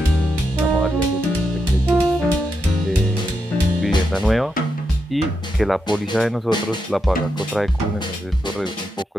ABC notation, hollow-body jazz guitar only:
X:1
M:4/4
L:1/8
Q:"Swing" 1/4=186
K:Bbmix
V:1 name="Hollow-body jazz guitar" clef=bass
[E,B,_DG]2 z4 z [F,A,=D]- | [F,A,D]2 z3 [F,A,D] z2 | [E,A,C] z4 [F,A,D]3 | z8 |
z8 | z8 | z8 |]